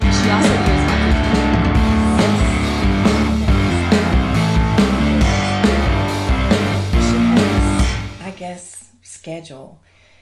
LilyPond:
<<
  \new Staff \with { instrumentName = "Overdriven electric guitar" } { \clef bass \time 4/4 \key d \minor \tempo 4 = 139 <g, d g>8 <g, d g>8 <g, d g>8 <g, d g>8 <d, a, d>8 <d, a, d>8 <d, a, d>8 <d, a, d>8 | <d, a, d>4 <gis, ees gis>8 <d, a, d>4 <g, d g>8 <d, a, d>8 <d, a,>8 | <g, d g>8 <f, c f>4 <c g c'>8 <a, e a>4 <c g c'>8 <d a d'>8 | <g, d g>4 <cis gis cis'>8 <g, d g>4 <c g c'>8 <g, d g>8 <g, d>8 |
<bes, f bes>4 <g, d g>4 r2 | }
  \new Staff \with { instrumentName = "Picked electric bass" } { \clef bass \time 4/4 \key d \minor g,,4 g,,8 d,8 d,,4 c,4 | d,,4 gis,,8 d,,4 g,,8 d,,8 d,,8 | g,,8 f,,4 c,8 a,,4 c,8 d,8 | g,,4 cis,8 g,,4 c,8 g,,8 g,,8 |
bes,,4 g,,4 r2 | }
  \new DrumStaff \with { instrumentName = "Drums" } \drummode { \time 4/4 <bd cymr>8 cymr8 <cymr sn>8 <bd cymr>8 cymr8 <bd cymr>16 sn16 sn8 toml16 tomfh16 | <hho bd>4 <hho sn>8 bd8 hho8 bd8 <hho sn>4 | <hho bd>4 <hho sn>8 bd8 hho8 bd8 <hho sn>4 | <cymc bd>4 <hho sn>8 bd8 hho8 bd8 <hho sn>4 |
<hho bd>4 <hho sn>8 bd8 <cymc bd>4 r4 | }
>>